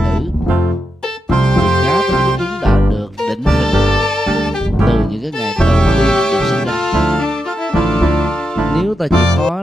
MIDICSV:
0, 0, Header, 1, 6, 480
1, 0, Start_track
1, 0, Key_signature, -1, "minor"
1, 0, Tempo, 538117
1, 433, Time_signature, 4, 2, 24, 8
1, 6664, Tempo, 547945
1, 8432, End_track
2, 0, Start_track
2, 0, Title_t, "Bandoneon"
2, 0, Program_c, 0, 23
2, 0, Note_on_c, 0, 64, 44
2, 0, Note_on_c, 0, 69, 43
2, 157, Note_off_c, 0, 64, 0
2, 158, Note_off_c, 0, 69, 0
2, 937, Note_on_c, 0, 81, 68
2, 1041, Note_off_c, 0, 81, 0
2, 1174, Note_on_c, 0, 72, 55
2, 1178, Note_on_c, 0, 79, 85
2, 2094, Note_off_c, 0, 72, 0
2, 2096, Note_off_c, 0, 79, 0
2, 2134, Note_on_c, 0, 77, 55
2, 2353, Note_off_c, 0, 77, 0
2, 2847, Note_on_c, 0, 82, 78
2, 2955, Note_off_c, 0, 82, 0
2, 3087, Note_on_c, 0, 81, 86
2, 3093, Note_on_c, 0, 74, 58
2, 4005, Note_off_c, 0, 81, 0
2, 4008, Note_off_c, 0, 74, 0
2, 4054, Note_on_c, 0, 79, 55
2, 4158, Note_off_c, 0, 79, 0
2, 4775, Note_on_c, 0, 81, 86
2, 4996, Note_on_c, 0, 73, 63
2, 4996, Note_on_c, 0, 76, 66
2, 4998, Note_on_c, 0, 79, 85
2, 5007, Note_off_c, 0, 81, 0
2, 5915, Note_off_c, 0, 73, 0
2, 5915, Note_off_c, 0, 76, 0
2, 5916, Note_off_c, 0, 79, 0
2, 5951, Note_on_c, 0, 69, 54
2, 5952, Note_on_c, 0, 77, 76
2, 6432, Note_on_c, 0, 74, 60
2, 6442, Note_off_c, 0, 77, 0
2, 6652, Note_off_c, 0, 74, 0
2, 6667, Note_on_c, 0, 77, 67
2, 6720, Note_off_c, 0, 77, 0
2, 6782, Note_on_c, 0, 76, 60
2, 6869, Note_off_c, 0, 69, 0
2, 6893, Note_off_c, 0, 76, 0
2, 6902, Note_on_c, 0, 74, 60
2, 6908, Note_on_c, 0, 65, 45
2, 6909, Note_on_c, 0, 69, 45
2, 7589, Note_off_c, 0, 74, 0
2, 7834, Note_off_c, 0, 65, 0
2, 7835, Note_off_c, 0, 69, 0
2, 8432, End_track
3, 0, Start_track
3, 0, Title_t, "Violin"
3, 0, Program_c, 1, 40
3, 920, Note_on_c, 1, 69, 62
3, 1028, Note_off_c, 1, 69, 0
3, 1175, Note_on_c, 1, 67, 72
3, 2095, Note_off_c, 1, 67, 0
3, 2131, Note_on_c, 1, 65, 49
3, 2351, Note_off_c, 1, 65, 0
3, 2838, Note_on_c, 1, 70, 63
3, 2948, Note_off_c, 1, 70, 0
3, 3093, Note_on_c, 1, 69, 77
3, 4008, Note_off_c, 1, 69, 0
3, 4054, Note_on_c, 1, 67, 51
3, 4158, Note_off_c, 1, 67, 0
3, 4762, Note_on_c, 1, 69, 66
3, 4978, Note_off_c, 1, 69, 0
3, 4993, Note_on_c, 1, 67, 80
3, 5913, Note_off_c, 1, 67, 0
3, 5945, Note_on_c, 1, 65, 66
3, 6391, Note_off_c, 1, 65, 0
3, 6416, Note_on_c, 1, 62, 51
3, 6643, Note_off_c, 1, 62, 0
3, 6650, Note_on_c, 1, 65, 54
3, 6707, Note_off_c, 1, 65, 0
3, 6763, Note_on_c, 1, 64, 54
3, 6883, Note_off_c, 1, 64, 0
3, 6892, Note_on_c, 1, 62, 51
3, 7584, Note_off_c, 1, 62, 0
3, 8119, Note_on_c, 1, 74, 70
3, 8335, Note_off_c, 1, 74, 0
3, 8350, Note_on_c, 1, 72, 67
3, 8432, Note_off_c, 1, 72, 0
3, 8432, End_track
4, 0, Start_track
4, 0, Title_t, "Bandoneon"
4, 0, Program_c, 2, 23
4, 427, Note_on_c, 2, 57, 62
4, 433, Note_on_c, 2, 60, 51
4, 434, Note_on_c, 2, 65, 66
4, 635, Note_off_c, 2, 57, 0
4, 638, Note_off_c, 2, 60, 0
4, 638, Note_off_c, 2, 65, 0
4, 1158, Note_on_c, 2, 60, 56
4, 1160, Note_on_c, 2, 57, 56
4, 1163, Note_on_c, 2, 65, 64
4, 1363, Note_off_c, 2, 57, 0
4, 1363, Note_off_c, 2, 60, 0
4, 1365, Note_off_c, 2, 65, 0
4, 1395, Note_on_c, 2, 57, 60
4, 1397, Note_on_c, 2, 60, 54
4, 1400, Note_on_c, 2, 65, 66
4, 1602, Note_off_c, 2, 57, 0
4, 1602, Note_off_c, 2, 60, 0
4, 1604, Note_off_c, 2, 65, 0
4, 1882, Note_on_c, 2, 57, 41
4, 1884, Note_on_c, 2, 65, 44
4, 1885, Note_on_c, 2, 60, 41
4, 2084, Note_off_c, 2, 57, 0
4, 2085, Note_off_c, 2, 65, 0
4, 2086, Note_off_c, 2, 60, 0
4, 2357, Note_on_c, 2, 58, 67
4, 2360, Note_on_c, 2, 62, 62
4, 2363, Note_on_c, 2, 67, 68
4, 2562, Note_off_c, 2, 58, 0
4, 2564, Note_off_c, 2, 62, 0
4, 2566, Note_off_c, 2, 67, 0
4, 3085, Note_on_c, 2, 58, 62
4, 3087, Note_on_c, 2, 62, 66
4, 3089, Note_on_c, 2, 67, 69
4, 3287, Note_off_c, 2, 58, 0
4, 3288, Note_off_c, 2, 62, 0
4, 3289, Note_off_c, 2, 67, 0
4, 3324, Note_on_c, 2, 58, 68
4, 3326, Note_on_c, 2, 62, 65
4, 3330, Note_on_c, 2, 67, 79
4, 3525, Note_off_c, 2, 58, 0
4, 3526, Note_off_c, 2, 62, 0
4, 3528, Note_off_c, 2, 67, 0
4, 3797, Note_on_c, 2, 62, 44
4, 3798, Note_on_c, 2, 58, 46
4, 3803, Note_on_c, 2, 67, 50
4, 3999, Note_off_c, 2, 62, 0
4, 4000, Note_off_c, 2, 58, 0
4, 4003, Note_off_c, 2, 67, 0
4, 4274, Note_on_c, 2, 61, 63
4, 4276, Note_on_c, 2, 57, 66
4, 4278, Note_on_c, 2, 67, 78
4, 4476, Note_off_c, 2, 61, 0
4, 4477, Note_off_c, 2, 57, 0
4, 4478, Note_off_c, 2, 67, 0
4, 4992, Note_on_c, 2, 57, 74
4, 4994, Note_on_c, 2, 67, 73
4, 4996, Note_on_c, 2, 61, 61
4, 5190, Note_off_c, 2, 57, 0
4, 5192, Note_off_c, 2, 67, 0
4, 5193, Note_off_c, 2, 61, 0
4, 5228, Note_on_c, 2, 57, 68
4, 5229, Note_on_c, 2, 61, 62
4, 5232, Note_on_c, 2, 67, 76
4, 5429, Note_off_c, 2, 57, 0
4, 5430, Note_off_c, 2, 61, 0
4, 5431, Note_off_c, 2, 67, 0
4, 5704, Note_on_c, 2, 57, 43
4, 5706, Note_on_c, 2, 61, 41
4, 5708, Note_on_c, 2, 67, 46
4, 5907, Note_off_c, 2, 57, 0
4, 5908, Note_off_c, 2, 61, 0
4, 5909, Note_off_c, 2, 67, 0
4, 6181, Note_on_c, 2, 53, 62
4, 6183, Note_on_c, 2, 62, 64
4, 6183, Note_on_c, 2, 64, 75
4, 6384, Note_off_c, 2, 53, 0
4, 6385, Note_off_c, 2, 64, 0
4, 6386, Note_off_c, 2, 62, 0
4, 6896, Note_on_c, 2, 62, 55
4, 6897, Note_on_c, 2, 53, 60
4, 6901, Note_on_c, 2, 64, 66
4, 7100, Note_off_c, 2, 53, 0
4, 7100, Note_off_c, 2, 62, 0
4, 7102, Note_off_c, 2, 64, 0
4, 7137, Note_on_c, 2, 53, 58
4, 7137, Note_on_c, 2, 62, 56
4, 7139, Note_on_c, 2, 64, 61
4, 7341, Note_off_c, 2, 53, 0
4, 7341, Note_off_c, 2, 62, 0
4, 7342, Note_off_c, 2, 64, 0
4, 7624, Note_on_c, 2, 53, 41
4, 7625, Note_on_c, 2, 62, 37
4, 7627, Note_on_c, 2, 64, 46
4, 7828, Note_off_c, 2, 53, 0
4, 7828, Note_off_c, 2, 62, 0
4, 7829, Note_off_c, 2, 64, 0
4, 8103, Note_on_c, 2, 60, 62
4, 8104, Note_on_c, 2, 57, 61
4, 8106, Note_on_c, 2, 65, 76
4, 8305, Note_off_c, 2, 57, 0
4, 8305, Note_off_c, 2, 60, 0
4, 8306, Note_off_c, 2, 65, 0
4, 8432, End_track
5, 0, Start_track
5, 0, Title_t, "Grand piano"
5, 0, Program_c, 3, 0
5, 0, Note_on_c, 3, 28, 42
5, 0, Note_on_c, 3, 40, 40
5, 0, Note_on_c, 3, 49, 39
5, 0, Note_on_c, 3, 52, 33
5, 0, Note_on_c, 3, 57, 36
5, 0, Note_on_c, 3, 64, 39
5, 144, Note_off_c, 3, 40, 0
5, 144, Note_off_c, 3, 49, 0
5, 145, Note_off_c, 3, 52, 0
5, 146, Note_off_c, 3, 28, 0
5, 146, Note_off_c, 3, 64, 0
5, 147, Note_off_c, 3, 57, 0
5, 240, Note_on_c, 3, 38, 40
5, 301, Note_on_c, 3, 39, 41
5, 306, Note_off_c, 3, 38, 0
5, 359, Note_on_c, 3, 40, 47
5, 367, Note_off_c, 3, 39, 0
5, 411, Note_on_c, 3, 48, 49
5, 412, Note_on_c, 3, 53, 63
5, 416, Note_on_c, 3, 41, 55
5, 418, Note_on_c, 3, 57, 50
5, 418, Note_on_c, 3, 65, 57
5, 426, Note_off_c, 3, 40, 0
5, 627, Note_off_c, 3, 48, 0
5, 628, Note_off_c, 3, 53, 0
5, 629, Note_off_c, 3, 41, 0
5, 630, Note_off_c, 3, 57, 0
5, 630, Note_off_c, 3, 65, 0
5, 1151, Note_on_c, 3, 48, 63
5, 1152, Note_on_c, 3, 36, 64
5, 1152, Note_on_c, 3, 53, 44
5, 1154, Note_on_c, 3, 57, 49
5, 1159, Note_on_c, 3, 65, 54
5, 1359, Note_off_c, 3, 48, 0
5, 1359, Note_off_c, 3, 53, 0
5, 1360, Note_off_c, 3, 36, 0
5, 1360, Note_off_c, 3, 57, 0
5, 1363, Note_off_c, 3, 65, 0
5, 1386, Note_on_c, 3, 53, 63
5, 1387, Note_on_c, 3, 48, 53
5, 1389, Note_on_c, 3, 41, 66
5, 1389, Note_on_c, 3, 57, 51
5, 1390, Note_on_c, 3, 65, 60
5, 1597, Note_off_c, 3, 48, 0
5, 1598, Note_off_c, 3, 41, 0
5, 1598, Note_off_c, 3, 53, 0
5, 1598, Note_off_c, 3, 57, 0
5, 1599, Note_off_c, 3, 65, 0
5, 1877, Note_on_c, 3, 53, 34
5, 1878, Note_on_c, 3, 48, 45
5, 1879, Note_on_c, 3, 65, 39
5, 1880, Note_on_c, 3, 57, 38
5, 1882, Note_on_c, 3, 36, 44
5, 2081, Note_off_c, 3, 53, 0
5, 2082, Note_off_c, 3, 48, 0
5, 2082, Note_off_c, 3, 65, 0
5, 2083, Note_off_c, 3, 57, 0
5, 2084, Note_off_c, 3, 36, 0
5, 2355, Note_on_c, 3, 50, 54
5, 2356, Note_on_c, 3, 31, 66
5, 2359, Note_on_c, 3, 55, 48
5, 2360, Note_on_c, 3, 43, 61
5, 2361, Note_on_c, 3, 58, 51
5, 2364, Note_on_c, 3, 67, 59
5, 2562, Note_off_c, 3, 31, 0
5, 2562, Note_off_c, 3, 50, 0
5, 2563, Note_off_c, 3, 55, 0
5, 2564, Note_off_c, 3, 43, 0
5, 2565, Note_off_c, 3, 58, 0
5, 2566, Note_off_c, 3, 67, 0
5, 3078, Note_on_c, 3, 50, 67
5, 3078, Note_on_c, 3, 55, 50
5, 3082, Note_on_c, 3, 58, 51
5, 3084, Note_on_c, 3, 38, 63
5, 3084, Note_on_c, 3, 67, 66
5, 3283, Note_off_c, 3, 55, 0
5, 3284, Note_off_c, 3, 50, 0
5, 3285, Note_off_c, 3, 58, 0
5, 3286, Note_off_c, 3, 38, 0
5, 3286, Note_off_c, 3, 67, 0
5, 3318, Note_on_c, 3, 50, 61
5, 3320, Note_on_c, 3, 43, 73
5, 3320, Note_on_c, 3, 55, 52
5, 3322, Note_on_c, 3, 31, 66
5, 3325, Note_on_c, 3, 58, 55
5, 3328, Note_on_c, 3, 67, 60
5, 3523, Note_off_c, 3, 43, 0
5, 3523, Note_off_c, 3, 50, 0
5, 3523, Note_off_c, 3, 55, 0
5, 3524, Note_off_c, 3, 31, 0
5, 3526, Note_off_c, 3, 58, 0
5, 3527, Note_off_c, 3, 67, 0
5, 3800, Note_on_c, 3, 50, 52
5, 3800, Note_on_c, 3, 58, 34
5, 3801, Note_on_c, 3, 38, 47
5, 3801, Note_on_c, 3, 55, 38
5, 3807, Note_on_c, 3, 67, 46
5, 4001, Note_off_c, 3, 50, 0
5, 4001, Note_off_c, 3, 58, 0
5, 4002, Note_off_c, 3, 38, 0
5, 4002, Note_off_c, 3, 55, 0
5, 4004, Note_off_c, 3, 67, 0
5, 4101, Note_on_c, 3, 30, 46
5, 4153, Note_on_c, 3, 31, 51
5, 4160, Note_off_c, 3, 30, 0
5, 4216, Note_off_c, 3, 31, 0
5, 4221, Note_on_c, 3, 32, 61
5, 4280, Note_off_c, 3, 32, 0
5, 4282, Note_on_c, 3, 33, 67
5, 4282, Note_on_c, 3, 45, 66
5, 4282, Note_on_c, 3, 49, 55
5, 4283, Note_on_c, 3, 55, 54
5, 4287, Note_on_c, 3, 57, 58
5, 4287, Note_on_c, 3, 64, 67
5, 4480, Note_off_c, 3, 33, 0
5, 4480, Note_off_c, 3, 45, 0
5, 4480, Note_off_c, 3, 49, 0
5, 4480, Note_off_c, 3, 55, 0
5, 4482, Note_off_c, 3, 57, 0
5, 4482, Note_off_c, 3, 64, 0
5, 4990, Note_on_c, 3, 49, 60
5, 4991, Note_on_c, 3, 55, 53
5, 4993, Note_on_c, 3, 40, 66
5, 4993, Note_on_c, 3, 57, 57
5, 4995, Note_on_c, 3, 28, 71
5, 4995, Note_on_c, 3, 64, 62
5, 5190, Note_off_c, 3, 49, 0
5, 5190, Note_off_c, 3, 55, 0
5, 5191, Note_off_c, 3, 40, 0
5, 5191, Note_off_c, 3, 57, 0
5, 5192, Note_off_c, 3, 28, 0
5, 5192, Note_off_c, 3, 64, 0
5, 5226, Note_on_c, 3, 49, 60
5, 5228, Note_on_c, 3, 33, 71
5, 5230, Note_on_c, 3, 45, 65
5, 5230, Note_on_c, 3, 57, 57
5, 5231, Note_on_c, 3, 55, 56
5, 5232, Note_on_c, 3, 64, 62
5, 5428, Note_off_c, 3, 49, 0
5, 5429, Note_off_c, 3, 33, 0
5, 5430, Note_off_c, 3, 45, 0
5, 5430, Note_off_c, 3, 55, 0
5, 5430, Note_off_c, 3, 57, 0
5, 5431, Note_off_c, 3, 64, 0
5, 5702, Note_on_c, 3, 49, 40
5, 5704, Note_on_c, 3, 55, 36
5, 5706, Note_on_c, 3, 40, 43
5, 5707, Note_on_c, 3, 28, 43
5, 5708, Note_on_c, 3, 57, 39
5, 5711, Note_on_c, 3, 64, 41
5, 5906, Note_off_c, 3, 49, 0
5, 5907, Note_off_c, 3, 55, 0
5, 5909, Note_off_c, 3, 28, 0
5, 5909, Note_off_c, 3, 40, 0
5, 5909, Note_off_c, 3, 57, 0
5, 5911, Note_off_c, 3, 64, 0
5, 6186, Note_on_c, 3, 50, 66
5, 6186, Note_on_c, 3, 53, 49
5, 6187, Note_on_c, 3, 38, 65
5, 6187, Note_on_c, 3, 57, 50
5, 6192, Note_on_c, 3, 64, 64
5, 6387, Note_off_c, 3, 53, 0
5, 6387, Note_off_c, 3, 57, 0
5, 6388, Note_off_c, 3, 38, 0
5, 6388, Note_off_c, 3, 50, 0
5, 6390, Note_off_c, 3, 64, 0
5, 6890, Note_on_c, 3, 53, 44
5, 6892, Note_on_c, 3, 50, 52
5, 6893, Note_on_c, 3, 45, 64
5, 6895, Note_on_c, 3, 33, 63
5, 6896, Note_on_c, 3, 57, 47
5, 6899, Note_on_c, 3, 64, 59
5, 7097, Note_off_c, 3, 53, 0
5, 7098, Note_off_c, 3, 45, 0
5, 7098, Note_off_c, 3, 50, 0
5, 7099, Note_off_c, 3, 33, 0
5, 7100, Note_off_c, 3, 57, 0
5, 7101, Note_off_c, 3, 64, 0
5, 7135, Note_on_c, 3, 50, 64
5, 7139, Note_on_c, 3, 38, 64
5, 7139, Note_on_c, 3, 53, 51
5, 7140, Note_on_c, 3, 57, 51
5, 7140, Note_on_c, 3, 64, 59
5, 7342, Note_off_c, 3, 38, 0
5, 7342, Note_off_c, 3, 50, 0
5, 7342, Note_off_c, 3, 53, 0
5, 7343, Note_off_c, 3, 57, 0
5, 7343, Note_off_c, 3, 64, 0
5, 7619, Note_on_c, 3, 45, 41
5, 7619, Note_on_c, 3, 53, 32
5, 7620, Note_on_c, 3, 50, 36
5, 7621, Note_on_c, 3, 33, 43
5, 7622, Note_on_c, 3, 57, 33
5, 7623, Note_on_c, 3, 64, 38
5, 7825, Note_off_c, 3, 45, 0
5, 7825, Note_off_c, 3, 50, 0
5, 7825, Note_off_c, 3, 53, 0
5, 7826, Note_off_c, 3, 33, 0
5, 7826, Note_off_c, 3, 57, 0
5, 7827, Note_off_c, 3, 64, 0
5, 8103, Note_on_c, 3, 48, 54
5, 8105, Note_on_c, 3, 41, 71
5, 8107, Note_on_c, 3, 53, 72
5, 8108, Note_on_c, 3, 57, 53
5, 8109, Note_on_c, 3, 65, 63
5, 8305, Note_off_c, 3, 48, 0
5, 8306, Note_off_c, 3, 41, 0
5, 8307, Note_off_c, 3, 57, 0
5, 8308, Note_off_c, 3, 53, 0
5, 8308, Note_off_c, 3, 65, 0
5, 8432, End_track
6, 0, Start_track
6, 0, Title_t, "Upright bass"
6, 0, Program_c, 4, 32
6, 0, Note_on_c, 4, 28, 48
6, 149, Note_off_c, 4, 28, 0
6, 246, Note_on_c, 4, 38, 35
6, 300, Note_off_c, 4, 38, 0
6, 305, Note_on_c, 4, 39, 41
6, 369, Note_off_c, 4, 39, 0
6, 374, Note_on_c, 4, 40, 54
6, 424, Note_off_c, 4, 40, 0
6, 429, Note_on_c, 4, 41, 69
6, 636, Note_off_c, 4, 41, 0
6, 1155, Note_on_c, 4, 36, 80
6, 1361, Note_off_c, 4, 36, 0
6, 1397, Note_on_c, 4, 41, 72
6, 1602, Note_off_c, 4, 41, 0
6, 1883, Note_on_c, 4, 36, 49
6, 2084, Note_off_c, 4, 36, 0
6, 2364, Note_on_c, 4, 31, 74
6, 2566, Note_off_c, 4, 31, 0
6, 3086, Note_on_c, 4, 38, 83
6, 3287, Note_off_c, 4, 38, 0
6, 3328, Note_on_c, 4, 31, 78
6, 3527, Note_off_c, 4, 31, 0
6, 3810, Note_on_c, 4, 38, 53
6, 4006, Note_off_c, 4, 38, 0
6, 4106, Note_on_c, 4, 30, 42
6, 4153, Note_off_c, 4, 30, 0
6, 4158, Note_on_c, 4, 31, 52
6, 4212, Note_off_c, 4, 31, 0
6, 4217, Note_on_c, 4, 32, 56
6, 4268, Note_off_c, 4, 32, 0
6, 4274, Note_on_c, 4, 33, 82
6, 4476, Note_off_c, 4, 33, 0
6, 4981, Note_on_c, 4, 28, 84
6, 5185, Note_off_c, 4, 28, 0
6, 5218, Note_on_c, 4, 33, 79
6, 5424, Note_off_c, 4, 33, 0
6, 5699, Note_on_c, 4, 28, 46
6, 5905, Note_off_c, 4, 28, 0
6, 6178, Note_on_c, 4, 38, 76
6, 6383, Note_off_c, 4, 38, 0
6, 6894, Note_on_c, 4, 33, 78
6, 7099, Note_off_c, 4, 33, 0
6, 7129, Note_on_c, 4, 38, 71
6, 7337, Note_off_c, 4, 38, 0
6, 7616, Note_on_c, 4, 33, 49
6, 7823, Note_off_c, 4, 33, 0
6, 8097, Note_on_c, 4, 41, 76
6, 8302, Note_off_c, 4, 41, 0
6, 8432, End_track
0, 0, End_of_file